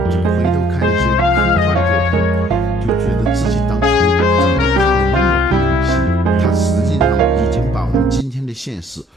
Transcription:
Already playing: grand piano G3 G4 A#4
0.05 fingered electric bass F2
0.25 grand piano G#3 G#4 C5
0.44 grand piano F3 F4 F5
0.81 grand piano G#3 G#4 C5, trumpet section C5
0.99 fingered electric bass C2
1.19 grand piano F3 F4 F5, trumpet section F5
1.37 grand piano G#3 G#4 C5
1.56 fingered electric bass F2, trumpet section D#5
1.75 grand piano F3 F4 F5, trumpet section C#5
2.13 grand piano G#3 G#4 A#4
2.50 fingered electric bass G#1, grand piano F3 F4 F5
2.88 grand piano G#3 G#4 A#4
3.06 fingered electric bass A#1
3.25 grand piano C#4 C#5 F5
3.45 grand piano G#3 G#4 G#5
3.82 grand piano C#4 C#5 F5, trumpet section G#4
4.00 fingered electric bass F2
4.19 grand piano G#3 G#4 G#5, trumpet section C5
4.38 grand piano C#4 C#5 F5
4.56 fingered electric bass C2, trumpet section A#4
4.76 grand piano G3 G4 G5, trumpet section G4
5.13 grand piano C4 C5 F5, trumpet section F4
5.51 fingered electric bass C2, grand piano G3 G4 G5, trumpet section E4
5.88 grand piano C4 C5 E5
6.07 fingered electric bass F2
6.25 grand piano G#3 G#4 C5
6.44 grand piano G3 G#3 D#4
7.00 fingered electric bass C#2, grand piano F4 G#4 C5 F5
7.19 grand piano F3 A#3 D#4 F4 A#4 C#5 F5
7.57 fingered electric bass A#1
7.93 grand piano C#3 A#3 C4

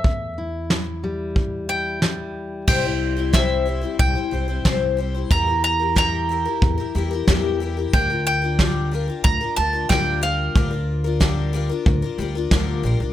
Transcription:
Already playing: mandolin E5
0.04 steel-string acoustic guitar E2, upright bass E2, kick
0.38 steel-string acoustic guitar E4
0.70 steel-string acoustic guitar E3, snare
1.04 steel-string acoustic guitar G3
1.36 steel-string acoustic guitar E2, kick
1.69 steel-string acoustic guitar E4, mandolin G5
2.02 steel-string acoustic guitar E3 G3, snare
2.67 upright bass C2, twelve-string acoustic guitar C3 E3 G3 C4 E4 C5, mandolin G5, kick, crash
2.83 twelve-string acoustic guitar G3 C4 E4 C5
3.17 twelve-string acoustic guitar G3 C4 E4 C5
3.33 twelve-string acoustic guitar C3 E3 G3 C4 E4 C5, mandolin E5, kick, snare
3.66 twelve-string acoustic guitar G3 C4 E4 C5
3.81 twelve-string acoustic guitar G3 C4 E4 C5
3.99 upright bass C2, mandolin G5, kick
4.15 twelve-string acoustic guitar G3 C4 E4 C5
4.31 upright bass C2, twelve-string acoustic guitar G3 C4 E4 C5
4.48 twelve-string acoustic guitar G3 C4 E4 C5
4.65 upright bass C2, twelve-string acoustic guitar C3 E3 G3 C4 E4 C5, kick, snare
4.97 twelve-string acoustic guitar G3 C4 E4 C5
5.15 twelve-string acoustic guitar G3 C4 E4 C5
5.30 upright bass E2, twelve-string acoustic guitar E3 G3 E4 G4 A#4, mandolin A#5, kick
5.47 twelve-string acoustic guitar E4 G4 A#4
5.64 mandolin A#5
5.80 twelve-string acoustic guitar E4 G4 A#4
5.96 twelve-string acoustic guitar E3 G3 E4 G4 A#4, mandolin A#5, kick, snare
6.29 twelve-string acoustic guitar G3 E4 G4 A#4
6.45 twelve-string acoustic guitar E4 G4 A#4
6.62 upright bass E2, kick
6.78 twelve-string acoustic guitar E4 G4 A#4
6.95 upright bass E2, twelve-string acoustic guitar G3 E4 G4 A#4
7.11 twelve-string acoustic guitar E4 G4 A#4
7.28 upright bass E2, twelve-string acoustic guitar E3 G3 E4 G4 A#4, kick, snare
7.60 twelve-string acoustic guitar G3 E4 G4 A#4
7.77 twelve-string acoustic guitar E4 G4 A#4
7.93 upright bass D2, twelve-string acoustic guitar D3 G3 D4 F4 A#4, mandolin G5, kick
8.10 twelve-string acoustic guitar D4 F4 A#4
8.27 mandolin G5
8.42 twelve-string acoustic guitar D4 F4 A#4
8.59 twelve-string acoustic guitar D3 G3 D4 F4 A#4, kick, snare
8.91 twelve-string acoustic guitar G3 D4 F4 A#4
9.08 twelve-string acoustic guitar D4 F4 A#4
9.24 upright bass D2, mandolin A#5, kick
9.41 twelve-string acoustic guitar D4 F4 A#4
9.56 upright bass D2, twelve-string acoustic guitar G3 D4 F4 A#4, mandolin A5
9.73 twelve-string acoustic guitar D4 F4 A#4
9.89 upright bass D2, twelve-string acoustic guitar D3 G3 D4 F4 A#4, mandolin G5, kick, snare
10.21 twelve-string acoustic guitar G3 D4 F4 A#4, mandolin F5
10.55 upright bass D2, twelve-string acoustic guitar D3 G3 D4 F4 A#4, kick
10.71 twelve-string acoustic guitar D4 F4 A#4
11.04 twelve-string acoustic guitar D4 F4 A#4
11.20 twelve-string acoustic guitar D3 G3 D4 F4 A#4, kick, snare
11.53 twelve-string acoustic guitar G3 D4 F4 A#4
11.69 twelve-string acoustic guitar D4 F4 A#4
11.86 upright bass D2, kick
12.02 twelve-string acoustic guitar D4 F4 A#4
12.18 upright bass D2, twelve-string acoustic guitar G3 D4 F4 A#4
12.35 twelve-string acoustic guitar D4 F4 A#4
12.51 upright bass D2, twelve-string acoustic guitar D3 G3 D4 F4 A#4, kick, snare
12.83 upright bass A#1, twelve-string acoustic guitar G3 D4 F4 A#4
13.00 upright bass C2, twelve-string acoustic guitar D4 F4 A#4

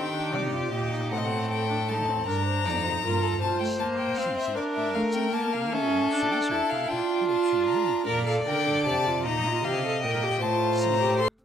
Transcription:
Already playing: cello D#3, viola C4, violin G4 G5
0.14 viola D4
0.33 cello C3, viola D#4, violin D5
0.53 viola F4
0.72 cello A#2, viola G4, violin D#5
0.92 viola D#4
1.11 cello A2, viola C4, violin A4 F#5
1.18 violin D#5
1.25 violin F#5
1.50 violin G5
1.69 viola D4
1.88 viola D#4, violin A5
2.08 viola C4
2.26 cello G2, viola D4, violin A#4 A#5
2.45 violin C5
2.65 cello F2, viola D#4, violin D5
2.83 violin C5
3.03 cello G2, viola F4, violin A#4
3.22 violin A4
3.41 viola F4, violin C5 A5
3.60 viola A3, violin G5
3.79 viola A#3, violin A5
3.98 violin G5
4.18 viola C4, violin F5
4.37 violin E5
4.55 viola D4, violin A#4 D5
4.75 violin E5
4.94 viola A3, violin F5
5.13 violin G5
5.33 viola A#3, violin A5
5.53 violin F5
5.72 viola C#4, violin A4 E5
6.12 viola D4
6.31 violin G5
6.50 viola E4, violin A5
6.69 violin F5
6.88 violin D4 G5, viola F4
7.28 violin A5
7.67 violin A#5
8.06 cello A#2, viola A#4, violin D5 A#5
8.26 viola A4, violin F5
8.46 cello D3, viola A#4, violin G5
8.66 viola A4
8.85 cello C3, viola G4, violin A5
9.06 viola F4
9.25 cello A#2, viola D#4, violin D#5 A#5
9.45 viola F4
9.64 cello C3, viola G4, violin F5
9.85 viola A4
10.02 cello A#2, viola A#4, violin G5
10.23 viola G4
10.41 cello A2, viola F4, violin C5 A5
10.80 violin A#5
11.00 viola G4
11.19 viola A4, violin C6

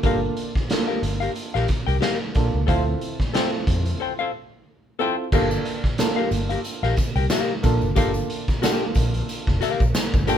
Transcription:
0.03 fingered electric bass G1, upright piano A#3 D4 F4 A4, hollow-body jazz guitar G4 A#4 F5, kick, closed hi-hat
0.37 closed hi-hat
0.55 muted fingered electric bass stroke, kick, snare
0.70 upright piano A#3 D4 F4 A4, snare, closed hi-hat
0.88 hollow-body jazz guitar G4 A#4 F5
1.02 fingered electric bass G1, closed hi-hat
1.20 hollow-body jazz guitar G4 A#4 F5, closed hi-hat
1.35 closed hi-hat
1.54 fingered electric bass A#1, hollow-body jazz guitar G4 A#4 F5, snare
1.68 kick, snare, closed hi-hat
1.87 fingered electric bass C2, hollow-body jazz guitar G4 A#4 G5, closed hi-hat
2.01 hollow-body jazz guitar G4 A#4 F5, snare, closed hi-hat
2.35 fingered electric bass A#1, upright piano A#3 D4 F4 A4, kick, snare, closed hi-hat
2.54 fingered electric bass C#2
2.67 fingered electric bass D2, upright piano C4 E4 F4 A4, hollow-body jazz guitar A4 C5 F5, kick, closed hi-hat
3.01 closed hi-hat
3.20 muted fingered electric bass stroke, kick, snare
3.34 upright piano C4 E4 F4 A4, hollow-body jazz guitar A4 C5 G5, snare, closed hi-hat
3.67 fingered electric bass F2, kick, closed hi-hat
3.86 closed hi-hat
4.00 hollow-body jazz guitar A4 C5 G5
4.19 hollow-body jazz guitar A4 C5 F5
4.99 upright piano C4 E4 F4 A4, hollow-body jazz guitar A4 C5 G5
5.32 fingered electric bass G1, upright piano A#3 D4 F4 A4, hollow-body jazz guitar G4 A#4 F5, kick, crash, tambourine
5.51 tambourine
5.65 closed hi-hat
5.84 muted fingered electric bass stroke, kick, snare
5.98 upright piano A#3 D4 F4 A4, snare, closed hi-hat, tambourine
6.16 hollow-body jazz guitar G4 A#4 F5
6.31 fingered electric bass G1, closed hi-hat, tambourine
6.49 hollow-body jazz guitar G4 A#4 F5, closed hi-hat
6.64 closed hi-hat, tambourine
6.83 fingered electric bass A#1, hollow-body jazz guitar G4 A#4 F5, snare
6.97 kick, snare, closed hi-hat, tambourine
7.16 fingered electric bass C2, hollow-body jazz guitar G4 A#4 G5, closed hi-hat
7.30 hollow-body jazz guitar G4 A#4 F5, snare, closed hi-hat, tambourine
7.63 fingered electric bass A#1, upright piano A#3 D4 F4 A4, kick, snare, closed hi-hat, tambourine
7.81 fingered electric bass F#1, tambourine
7.96 fingered electric bass G1, upright piano A#3 D4 F4 A4, hollow-body jazz guitar G4 A#4 F5, kick, closed hi-hat, tambourine
8.14 tambourine
8.30 closed hi-hat
8.48 muted fingered electric bass stroke, kick, snare, tambourine
8.62 upright piano A#3 D4 F4 A4, hollow-body jazz guitar G4 A#4 G5, snare, closed hi-hat, tambourine
8.95 fingered electric bass A#1, kick, closed hi-hat, tambourine
9.14 closed hi-hat
9.29 closed hi-hat, tambourine
9.47 fingered electric bass F1, kick, snare
9.61 hollow-body jazz guitar G4 A#4 F5, snare, closed hi-hat, tambourine
9.80 fingered electric bass A#1, kick, tambourine
9.95 snare, closed hi-hat, tambourine
10.14 fingered electric bass G1, kick, tambourine
10.27 upright piano A#3 D4 F4 A4, hollow-body jazz guitar G4 A#4 G5, snare, closed hi-hat, tambourine

